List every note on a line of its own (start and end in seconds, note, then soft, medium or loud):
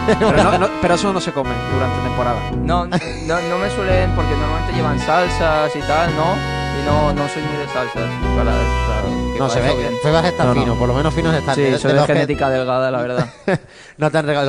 0.00 0.30 E1 loud
0.00 0.30 E2 loud
0.00 0.29 E3 loud
0.00 0.30 A3 medium
0.00 0.31 C4 medium
0.00 0.18 F#4 loud
0.00 0.31 A4 loud
0.00 0.35 A4 medium
0.00 0.35 C5 medium
0.00 0.24 F#5 loud
0.22 0.28 E4 medium
0.22 0.28 E5 medium
0.33 0.57 A1 loud
0.33 0.57 A2 loud
0.33 0.57 E3 medium
0.33 0.57 A3 medium
0.33 0.57 C4 medium
0.33 0.47 D#4 medium
0.33 0.57 A4 medium
0.33 0.61 A4 medium
0.33 0.61 C5 medium
0.33 0.48 D#5 loud
0.62 1.13 D#4 loud
0.62 1.40 A4 medium
0.62 1.40 C5 medium
0.62 1.18 D#5 medium
0.88 1.11 E1 medium
0.88 1.12 E1 medium
0.88 1.11 E2 medium
0.88 1.11 E3 medium
0.88 1.11 A3 soft
0.88 1.11 C4 medium
0.88 1.12 A4 medium
1.17 1.29 E4 medium
1.17 1.29 E5 medium
1.41 1.65 B1 medium
1.41 1.66 B1 medium
1.41 1.65 B2 medium
1.41 1.65 D#3 soft
1.41 1.65 F#3 medium
1.41 1.65 B3 soft
1.41 1.65 F#4 medium
1.41 2.49 F#4 medium
1.41 2.48 B4 medium
1.41 2.48 D#5 medium
1.41 2.49 F#5 loud
1.67 2.47 F#1 loud
1.67 2.48 F#1 loud
1.67 2.47 F#2 loud
1.67 2.46 D#3 medium
1.67 2.47 F#3 medium
1.67 2.48 B3 medium
1.67 2.48 F#4 loud
2.50 2.74 B1 medium
2.50 2.75 B1 loud
2.50 2.75 B2 medium
2.50 2.74 D#3 medium
2.50 2.74 F#3 medium
2.50 2.74 B3 medium
2.50 2.75 F#4 medium
3.06 3.30 F#1 medium
3.06 3.31 F#1 medium
3.06 3.30 F#2 medium
3.06 3.30 D#3 medium
3.06 3.30 F#3 soft
3.06 3.30 B3 soft
3.06 3.31 F#4 medium
3.35 3.86 B4 loud
3.35 4.17 D#5 medium
3.35 4.17 F#5 medium
3.35 3.87 B5 loud
3.61 3.85 B1 medium
3.61 3.86 B1 medium
3.61 3.85 B2 medium
3.61 3.85 D#3 soft
3.61 3.85 F#3 soft
3.61 3.86 B3 soft
3.61 3.86 B3 medium
3.61 3.86 D#4 medium
3.61 3.86 F#4 medium
3.87 4.67 F#1 medium
3.87 4.68 F#1 loud
3.87 4.68 F#2 loud
3.87 4.67 D#3 medium
3.87 4.67 F#3 medium
3.87 4.68 B3 medium
3.87 4.68 D#4 medium
3.87 4.68 F#4 medium
3.87 4.68 F#4 loud
3.87 4.03 G4 medium
3.92 4.04 G5 medium
4.18 4.69 F#4 medium
4.18 4.71 B4 medium
4.18 4.71 D#5 medium
4.18 4.74 F#5 loud
4.71 4.95 B1 loud
4.71 4.95 B1 medium
4.71 4.95 B2 loud
4.71 4.95 D#3 medium
4.71 4.95 F#3 medium
4.71 4.95 B3 medium
4.71 4.95 B3 loud
4.71 4.95 D#4 medium
4.71 4.95 F#4 loud
4.71 4.95 F#4 medium
4.71 4.85 G4 medium
4.71 5.76 B4 medium
4.71 4.98 D#5 medium
4.71 4.85 G5 loud
4.99 5.50 A4 loud
4.99 5.76 D#5 medium
4.99 5.76 F#5 medium
4.99 5.55 A5 loud
5.25 5.49 F#1 medium
5.25 5.49 F#2 medium
5.25 5.48 D#3 medium
5.25 5.49 F#3 medium
5.25 5.49 B3 medium
5.25 5.49 D#4 medium
5.25 5.49 F#4 medium
5.54 5.79 B4 loud
5.54 5.79 B5 loud
5.80 6.03 F#1 medium
5.80 6.03 F#2 medium
5.80 6.03 C#3 medium
5.80 6.03 F#3 medium
5.80 6.03 A#3 medium
5.80 6.03 A#3 soft
5.80 6.03 C#4 medium
5.80 6.03 F#4 medium
5.80 6.05 C#5 loud
5.80 6.06 F#5 medium
5.80 6.06 A#5 medium
5.80 6.05 C#6 loud
6.06 6.84 C#2 loud
6.06 6.84 C#3 loud
6.06 6.84 F#3 medium
6.06 6.84 A#3 medium
6.06 6.84 C#4 medium
6.06 6.84 F#4 loud
6.06 6.85 F#4 loud
6.06 7.11 A#4 medium
6.06 7.11 C#5 medium
6.06 7.11 F#5 medium
6.06 7.11 A#5 loud
6.86 7.11 F#1 loud
6.86 7.10 F#2 loud
6.86 7.10 C#3 medium
6.86 7.10 F#3 loud
6.86 7.10 A#3 medium
6.86 7.11 A#3 medium
6.86 7.11 C#4 medium
6.86 7.10 F#4 medium
6.86 7.11 F#4 loud
7.16 7.65 F#4 loud
7.16 7.92 A#4 medium
7.16 7.92 C#5 medium
7.16 7.65 F#5 loud
7.41 7.64 C#2 medium
7.41 7.64 C#3 medium
7.41 7.64 F#3 soft
7.41 7.64 A#3 medium
7.41 7.64 A#3 soft
7.41 7.65 C#4 medium
7.41 7.65 F#4 medium
7.69 7.94 G#4 medium
7.69 7.94 G#5 loud
7.95 8.18 B1 medium
7.95 8.18 B2 medium
7.95 8.18 E3 medium
7.95 8.17 G3 soft
7.95 8.18 B3 soft
7.95 8.18 B3 medium
7.95 8.18 E4 medium
7.95 8.08 E4 medium
7.95 8.18 G4 medium
7.95 8.99 G4 medium
7.95 8.18 G4 medium
7.95 8.99 B4 medium
7.95 8.08 E5 loud
8.08 8.15 A4 medium
8.08 8.16 A5 medium
8.20 8.99 B1 loud
8.20 8.99 B2 loud
8.20 8.98 E3 medium
8.20 8.98 G3 medium
8.20 8.99 B3 medium
8.20 8.99 E4 medium
8.20 8.34 G4 medium
8.20 8.99 G4 medium
8.20 9.00 G4 loud
8.24 8.36 G5 loud
8.50 11.74 B4 loud
8.50 9.00 E5 medium
8.50 9.00 G5 medium
8.50 11.75 B5 loud
9.02 9.25 B1 loud
9.02 9.26 B1 loud
9.02 9.25 B2 loud
9.02 9.25 D#3 medium
9.02 9.25 F#3 medium
9.02 9.25 B3 medium
9.02 9.26 B3 medium
9.02 9.26 D#4 medium
9.02 9.26 F#4 medium
9.02 9.26 F#4 loud
9.56 9.80 F#1 medium
9.56 9.80 F#2 medium
9.56 9.79 D#3 medium
9.56 9.80 F#3 soft
9.56 9.80 B3 medium
9.56 9.80 D#4 medium
9.56 9.80 F#4 medium
10.11 10.35 E2 medium
10.11 10.35 E3 medium
10.11 10.35 G3 soft
10.11 10.35 B3 medium
10.11 10.35 E4 medium
10.11 10.35 G4 medium
10.38 11.17 B1 loud
10.38 11.18 B1 medium
10.38 11.17 B2 loud
10.38 11.17 E3 medium
10.38 11.17 G3 medium
10.38 11.17 B3 loud
10.38 11.18 B3 medium
10.38 11.18 E4 medium
10.38 11.18 G4 loud
10.38 11.18 G4 medium
11.21 11.45 E2 loud
11.21 11.45 E3 loud
11.21 11.44 G3 medium
11.21 11.45 B3 medium
11.21 11.45 E4 medium
11.21 11.45 G4 medium
11.21 11.45 G4 loud
11.78 12.01 B1 medium
11.78 12.01 B2 medium
11.78 12.01 D#3 medium
11.78 12.01 A3 medium
11.78 12.01 B3 soft
11.78 12.01 B3 medium
11.78 12.01 D#4 medium
11.78 12.01 F#4 medium
11.78 12.01 A4 medium
12.32 12.55 E2 medium
12.32 12.56 E2 medium
12.32 12.55 B3 medium
12.32 12.56 B3 medium
12.32 12.56 E4 medium
12.32 12.55 G4 medium
12.32 12.56 G4 medium
12.32 12.58 E5 medium
12.32 12.59 E6 medium